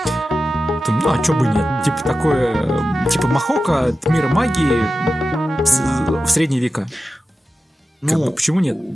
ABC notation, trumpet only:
X:1
M:4/4
L:1/16
Q:1/4=120
K:Ebdor
V:1 name="Trumpet"
E2 E4 E4 E D D4 | G4 B A2 G B6 z2 | G2 G8 E D D4 | B,2 z12 z2 |]